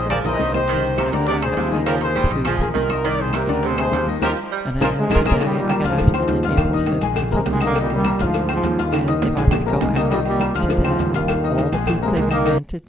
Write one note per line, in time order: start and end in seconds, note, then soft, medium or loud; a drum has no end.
0.00 0.23 A#1 medium
0.00 0.11 G#4 medium
0.00 0.10 C5 medium
0.10 0.26 F3 medium
0.10 0.22 G#3 medium
0.10 0.22 G#4 medium
0.10 0.17 A#4 medium
0.10 0.16 D5 loud
0.10 0.22 G#5 medium
0.10 high bongo medium
0.10 high conga soft
0.10 low conga medium
0.10 high timbale medium
0.10 claves medium
0.10 maracas medium
0.24 0.38 A#1 medium
0.24 0.49 A#3 medium
0.24 0.49 A#4 medium
0.24 0.52 C5 medium
0.24 0.53 D#5 medium
0.24 0.49 A#5 medium
0.24 high bongo soft
0.24 high conga soft
0.24 low conga medium
0.24 high timbale medium
0.24 maracas medium
0.39 1.08 C2 medium
0.39 0.55 D#3 medium
0.39 high bongo soft
0.39 low bongo medium
0.39 high conga medium
0.39 maracas medium
0.54 0.67 D#4 medium
0.54 1.09 G4 medium
0.54 1.09 C5 medium
0.54 0.67 D#5 medium
0.54 0.67 D#6 medium
0.54 high conga medium
0.54 low timbale medium
0.54 claves medium
0.54 maracas soft
0.68 0.84 D#3 medium
0.68 0.94 D#3 medium
0.68 0.94 D#4 medium
0.68 0.94 D#5 medium
0.68 high bongo medium
0.68 high conga soft
0.68 high timbale medium
0.68 maracas medium
0.83 high bongo soft
0.83 high conga soft
0.83 maracas medium
0.97 1.13 C3 medium
0.97 1.11 A#3 medium
0.97 1.11 A#4 medium
0.97 1.11 A#5 medium
0.97 high bongo medium
0.97 high conga medium
0.97 high timbale medium
0.97 claves medium
0.97 maracas medium
1.12 1.54 D2 medium
1.12 1.37 D3 medium
1.12 1.37 D4 medium
1.12 1.27 G4 medium
1.12 1.27 A#4 medium
1.12 1.38 D5 medium
1.12 high conga medium
1.12 high timbale medium
1.12 maracas soft
1.27 1.43 C3 medium
1.27 1.35 G#4 medium
1.27 1.35 D5 loud
1.27 high bongo medium
1.27 high conga soft
1.27 maracas medium
1.42 1.55 G#3 medium
1.42 1.70 G#4 medium
1.42 1.55 G#4 medium
1.42 1.71 C5 medium
1.42 1.55 G#5 medium
1.42 high bongo soft
1.42 high conga soft
1.42 high timbale medium
1.42 claves medium
1.42 maracas medium
1.57 2.25 D#2 medium
1.57 1.73 C3 medium
1.57 1.69 F3 medium
1.57 1.69 F4 medium
1.57 1.70 F5 medium
1.57 high bongo soft
1.57 low bongo medium
1.57 high conga medium
1.57 high timbale medium
1.57 maracas medium
1.71 1.96 D#3 medium
1.71 1.96 D#4 medium
1.71 1.79 F4 medium
1.71 1.79 G#4 medium
1.71 1.96 D#5 medium
1.71 high conga medium
1.71 maracas soft
1.85 2.01 F3 medium
1.85 1.94 G4 medium
1.85 1.94 A#4 medium
1.85 high bongo medium
1.85 high conga soft
1.85 high timbale medium
1.85 claves medium
1.85 maracas medium
2.01 2.26 A#3 medium
2.01 2.30 G#4 medium
2.01 2.26 A#4 medium
2.01 2.30 C5 loud
2.01 2.26 A#5 medium
2.01 high bongo soft
2.01 high conga soft
2.01 high timbale medium
2.15 2.31 G3 medium
2.15 high bongo medium
2.15 high conga medium
2.15 high timbale medium
2.15 maracas medium
2.31 2.58 A#1 medium
2.31 2.43 D#4 medium
2.31 2.43 D#5 medium
2.31 2.44 D#6 medium
2.31 high conga soft
2.31 high timbale medium
2.31 maracas soft
2.45 2.62 F3 medium
2.45 2.57 G#3 medium
2.45 2.60 F4 medium
2.45 2.58 G#4 medium
2.45 2.60 G#4 medium
2.45 2.58 G#5 medium
2.45 high bongo medium
2.45 high conga soft
2.45 low conga medium
2.45 high timbale medium
2.45 claves medium
2.45 maracas medium
2.60 2.74 A#1 medium
2.60 2.85 A#3 medium
2.60 2.68 F4 medium
2.60 2.68 G#4 medium
2.60 2.85 A#4 medium
2.60 2.85 A#5 medium
2.60 high bongo soft
2.60 high conga soft
2.60 low conga medium
2.60 maracas medium
2.74 3.43 C2 medium
2.74 2.90 D#3 medium
2.74 3.03 F4 medium
2.74 3.03 A#4 medium
2.74 high bongo soft
2.74 low bongo medium
2.74 high conga medium
2.74 high timbale medium
2.74 low timbale medium
2.74 maracas medium
2.89 3.02 D#4 medium
2.89 3.02 D#5 medium
2.89 3.02 D#6 medium
2.89 high bongo soft
2.89 high conga medium
2.89 high timbale medium
2.89 claves medium
2.89 maracas soft
3.04 3.20 D#3 medium
3.04 3.29 D#3 medium
3.04 3.29 D#4 medium
3.04 3.20 A#4 medium
3.04 3.20 D5 loud
3.04 3.29 D#5 medium
3.04 high bongo medium
3.04 high conga soft
3.04 high timbale medium
3.04 maracas medium
3.19 3.35 G#4 medium
3.19 3.35 C5 medium
3.19 high bongo soft
3.19 high conga soft
3.19 maracas medium
3.33 3.49 C3 medium
3.33 3.46 A#3 medium
3.33 3.63 G4 medium
3.33 3.46 A#4 medium
3.33 3.63 A#4 medium
3.33 3.46 A#5 medium
3.33 high bongo medium
3.33 high conga medium
3.33 high timbale loud
3.33 claves medium
3.33 maracas medium
3.47 3.90 D2 medium
3.47 3.73 D3 medium
3.47 3.73 D4 medium
3.47 3.73 D5 medium
3.47 high conga medium
3.47 high timbale medium
3.47 maracas soft
3.62 3.80 C3 medium
3.62 3.79 G#4 medium
3.62 3.80 C5 loud
3.62 high bongo medium
3.62 high conga soft
3.62 maracas medium
3.77 3.90 G#3 medium
3.77 3.91 G#4 medium
3.77 4.07 G#4 medium
3.77 4.07 C5 medium
3.77 3.91 G#5 medium
3.77 high bongo soft
3.77 high conga soft
3.77 high timbale loud
3.77 claves medium
3.77 maracas medium
3.91 4.20 D#2 medium
3.91 4.08 C3 medium
3.91 4.05 F3 medium
3.91 4.05 F4 medium
3.91 4.05 F5 medium
3.91 high bongo soft
3.91 low bongo medium
3.91 high conga medium
3.91 high timbale medium
3.91 maracas medium
4.07 4.20 D#3 medium
4.07 4.20 D#4 medium
4.07 4.20 D#5 medium
4.07 high bongo soft
4.07 high conga medium
4.07 maracas soft
4.22 4.33 D#2 medium
4.22 4.38 F3 medium
4.22 4.30 F4 loud
4.22 4.32 G4 loud
4.22 4.30 G4 loud
4.22 4.32 A#4 loud
4.22 4.30 A#4 loud
4.22 4.32 D#5 medium
4.22 low bongo medium
4.22 high conga loud
4.22 high timbale loud
4.22 claves medium
4.22 maracas loud
4.51 4.67 G3 medium
4.80 4.92 A#1 medium
4.80 4.96 F3 medium
4.80 4.89 F4 loud
4.80 4.88 G#4 medium
4.80 4.91 G#4 medium
4.80 4.91 A#4 loud
4.80 4.89 A#4 medium
4.80 4.91 D#5 loud
4.80 low bongo loud
4.80 high conga loud
4.80 high timbale loud
4.80 claves medium
4.80 maracas loud
4.98 5.11 C3 medium
4.98 5.11 G#3 loud
5.10 5.21 A#1 loud
5.10 5.26 D#3 medium
5.10 5.19 D#3 medium
5.10 5.19 G#3 loud
5.10 5.19 F4 loud
5.10 5.20 G#4 medium
5.10 5.19 G#4 medium
5.10 5.20 A#4 medium
5.10 5.19 A#4 loud
5.10 5.20 D#5 loud
5.10 low bongo loud
5.10 high conga medium
5.10 high timbale loud
5.10 claves medium
5.10 maracas loud
5.25 5.36 A#1 loud
5.25 5.41 D3 medium
5.25 5.34 F4 medium
5.25 5.35 G#4 medium
5.25 5.34 G#4 medium
5.25 5.35 A#4 medium
5.25 5.34 A#4 medium
5.25 5.35 D#5 loud
5.25 low bongo loud
5.25 high conga loud
5.25 high timbale medium
5.25 claves medium
5.25 maracas loud
5.29 5.41 A#3 medium
5.40 5.55 A#2 medium
5.40 5.64 D#3 medium
5.40 5.55 G3 loud
5.40 5.65 D#4 medium
5.40 5.65 D#5 medium
5.40 cowbell loud
5.40 high conga soft
5.40 low agogo medium
5.40 maracas loud
5.55 5.83 A#2 medium
5.55 5.84 G3 loud
5.55 high conga soft
5.55 low agogo medium
5.55 maracas soft
5.69 5.82 A#3 medium
5.69 5.82 A#4 medium
5.69 5.82 A#5 medium
5.69 cowbell medium
5.69 high conga loud
5.69 low timbale medium
5.69 low agogo loud
5.69 claves medium
5.69 maracas soft
5.84 6.25 D2 medium
5.84 6.14 G#2 medium
5.84 6.08 F4 medium
5.84 6.08 F5 medium
5.84 6.09 F6 medium
5.84 cowbell medium
5.84 maracas medium
5.88 6.16 F3 loud
5.98 cowbell loud
5.98 low agogo medium
5.98 maracas medium
6.14 6.42 G#2 medium
6.14 6.43 F3 loud
6.14 6.38 C4 medium
6.14 6.38 C5 medium
6.14 6.38 C6 medium
6.14 low agogo loud
6.14 claves medium
6.14 maracas soft
6.28 6.97 D#2 medium
6.28 cowbell medium
6.28 high conga medium
6.28 low timbale medium
6.28 maracas soft
6.43 7.03 G2 medium
6.43 7.04 D#3 medium
6.43 6.68 F4 medium
6.43 6.68 F5 medium
6.43 6.68 F6 medium
6.43 cowbell medium
6.43 high conga medium
6.43 maracas medium
6.57 cowbell loud
6.57 high conga soft
6.57 low agogo loud
6.57 claves medium
6.57 maracas loud
6.73 6.97 D#4 medium
6.73 6.97 D#5 medium
6.73 6.98 D#6 medium
6.73 maracas soft
6.86 cowbell medium
6.86 high conga medium
6.86 low timbale medium
6.86 low agogo loud
6.86 maracas soft
7.01 7.43 A#1 loud
7.01 7.26 G#3 medium
7.01 7.27 G#4 medium
7.01 7.27 G#5 medium
7.01 cowbell medium
7.01 high conga loud
7.01 low agogo medium
7.01 maracas medium
7.16 cowbell loud
7.16 high conga soft
7.16 low conga medium
7.16 low agogo loud
7.16 claves medium
7.16 maracas medium
7.31 7.39 C3 medium
7.31 7.39 G#3 loud
7.31 7.56 A#3 medium
7.31 7.56 A#4 medium
7.31 7.56 A#5 medium
7.31 high conga soft
7.31 low conga medium
7.31 maracas soft
7.46 8.14 C2 loud
7.46 7.61 D#3 medium
7.46 7.61 G#3 loud
7.46 cowbell medium
7.46 high conga medium
7.46 low timbale medium
7.46 low agogo medium
7.46 maracas soft
7.61 7.76 D3 medium
7.61 7.76 A#3 loud
7.61 7.73 D#4 medium
7.61 7.74 D#5 medium
7.61 7.73 D#6 medium
7.61 high conga soft
7.61 low agogo loud
7.61 claves medium
7.61 maracas medium
7.75 7.91 A#2 medium
7.75 8.00 D#3 medium
7.75 8.00 D#4 medium
7.75 8.00 D#5 medium
7.75 cowbell loud
7.75 low agogo medium
7.75 maracas medium
7.79 7.91 G3 loud
7.90 8.19 A#2 medium
7.90 low agogo medium
7.90 maracas soft
7.94 8.20 G3 loud
8.04 8.18 A#3 medium
8.04 8.17 A#4 medium
8.04 8.18 A#5 medium
8.04 cowbell medium
8.04 high conga medium
8.04 low timbale medium
8.04 low agogo loud
8.04 claves medium
8.04 maracas soft
8.19 8.61 D2 loud
8.19 8.50 G#2 medium
8.19 8.51 F3 loud
8.19 8.44 F4 medium
8.19 8.44 F5 medium
8.19 8.45 F6 medium
8.19 cowbell medium
8.19 maracas medium
8.34 cowbell loud
8.34 low agogo medium
8.34 maracas medium
8.49 8.78 G#2 medium
8.49 8.78 F3 loud
8.49 8.73 C4 medium
8.49 8.74 C5 medium
8.49 8.74 C6 medium
8.49 high conga soft
8.49 low agogo loud
8.49 claves medium
8.49 maracas soft
8.63 9.32 D#2 loud
8.63 cowbell medium
8.63 high conga medium
8.63 low timbale medium
8.63 maracas soft
8.78 9.39 G2 medium
8.78 9.03 F4 medium
8.78 9.03 F5 medium
8.78 9.03 F6 medium
8.78 cowbell medium
8.78 high conga medium
8.78 maracas medium
8.83 9.39 D#3 medium
8.93 cowbell loud
8.93 high timbale medium
8.93 low agogo loud
8.93 claves medium
8.93 maracas loud
9.08 9.32 D#4 medium
9.08 9.32 D#5 medium
9.08 9.32 D#6 medium
9.08 high conga soft
9.08 high timbale loud
9.08 maracas soft
9.22 cowbell medium
9.22 high conga loud
9.22 low timbale loud
9.22 low agogo medium
9.22 maracas soft
9.37 9.78 A#1 loud
9.37 9.62 G#3 medium
9.37 9.62 G#4 medium
9.37 9.62 G#5 medium
9.37 cowbell medium
9.37 high conga medium
9.37 high timbale medium
9.37 low agogo medium
9.37 maracas medium
9.51 cowbell loud
9.51 high bongo loud
9.51 high conga soft
9.51 low conga medium
9.51 low timbale medium
9.51 low agogo loud
9.51 claves medium
9.51 maracas medium
9.66 9.81 C3 medium
9.66 9.79 G#3 loud
9.66 9.91 A#3 medium
9.66 9.91 A#4 medium
9.66 9.91 A#5 medium
9.66 high bongo medium
9.66 maracas soft
9.80 10.50 C2 medium
9.80 9.95 D#3 medium
9.80 9.95 G#3 loud
9.80 cowbell medium
9.80 low bongo loud
9.80 high conga medium
9.80 low timbale medium
9.80 low agogo medium
9.80 maracas soft
9.96 10.11 D3 medium
9.96 10.11 A#3 medium
9.96 10.08 D#4 medium
9.96 10.08 D#5 medium
9.96 10.09 D#6 medium
9.96 low bongo medium
9.96 high conga soft
9.96 low timbale medium
9.96 low agogo loud
9.96 claves medium
9.96 maracas medium
10.11 10.18 A#2 medium
10.11 10.35 D#3 medium
10.11 10.17 G3 loud
10.11 10.35 D#4 medium
10.11 10.36 D#5 medium
10.11 cowbell loud
10.11 low agogo medium
10.11 maracas loud
10.25 10.53 A#2 medium
10.25 10.53 G3 loud
10.25 high conga soft
10.25 low agogo medium
10.25 maracas soft
10.40 10.52 A#3 medium
10.40 10.53 A#4 medium
10.40 10.53 A#5 medium
10.40 cowbell medium
10.40 high conga loud
10.40 low timbale medium
10.40 low agogo loud
10.40 claves medium
10.40 maracas soft
10.55 10.96 D2 medium
10.55 10.83 G#2 medium
10.55 10.83 F3 loud
10.55 10.79 F4 medium
10.55 10.79 F5 medium
10.55 10.79 F6 medium
10.55 cowbell medium
10.55 maracas medium
10.70 cowbell loud
10.70 low agogo medium
10.70 maracas medium
10.84 11.12 G#2 medium
10.84 11.12 F3 loud
10.84 11.08 C4 medium
10.84 11.09 C5 medium
10.84 11.09 C6 medium
10.84 low agogo loud
10.84 claves medium
10.84 maracas soft
10.99 11.67 D#2 medium
10.99 cowbell medium
10.99 high conga medium
10.99 low timbale medium
10.99 maracas soft
11.14 11.73 G2 medium
11.14 11.73 D#3 medium
11.14 11.39 F4 medium
11.14 11.39 F5 medium
11.14 11.39 F6 medium
11.14 cowbell medium
11.14 high conga medium
11.14 maracas medium
11.28 cowbell loud
11.28 high conga soft
11.28 low agogo loud
11.28 claves medium
11.28 maracas loud
11.44 11.68 D#4 medium
11.44 11.68 D#5 medium
11.44 11.68 D#6 medium
11.44 high conga soft
11.44 maracas soft
11.58 cowbell medium
11.58 high conga medium
11.58 low timbale medium
11.58 low agogo medium
11.58 maracas soft
11.72 12.14 A#1 loud
11.72 11.97 G#3 medium
11.72 11.97 G#4 medium
11.72 11.98 G#5 medium
11.72 cowbell medium
11.72 high conga loud
11.72 low agogo medium
11.72 maracas medium
11.87 cowbell loud
11.87 high conga soft
11.87 low conga medium
11.87 low agogo loud
11.87 claves medium
11.87 maracas medium
12.02 12.16 C3 medium
12.02 12.16 G#3 loud
12.02 12.26 A#3 medium
12.02 12.27 A#4 medium
12.02 12.27 A#5 medium
12.02 high conga soft
12.02 maracas soft
12.16 12.58 C2 loud
12.16 12.31 D#3 medium
12.16 12.31 G#3 loud
12.16 cowbell medium
12.16 high conga medium
12.16 low timbale medium
12.16 low agogo medium
12.16 maracas soft
12.31 12.58 D#3 medium
12.31 12.58 A#3 loud
12.31 12.43 D#4 medium
12.31 12.43 D#5 medium
12.31 12.44 D#6 medium
12.31 high conga soft
12.31 low agogo loud
12.31 claves medium
12.31 maracas medium
12.45 12.58 D#3 medium
12.45 12.58 D#4 medium
12.45 12.58 D#5 medium
12.45 cowbell loud
12.45 high conga soft
12.45 low agogo medium
12.45 maracas medium